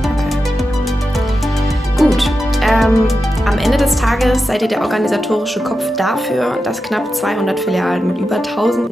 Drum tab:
HH |xxxxxxxxxxxxxxxx|xxxxxxxxxxxxxxxx|----------------|----------------|
BD |o---o---o---o---|o---o---o---o---|----------------|----------------|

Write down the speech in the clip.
Okay. Gut. Ähm, am Ende des Tages seid ihr der organisatorische Kopf dafür, dass knapp 200 Filialen mit über 1000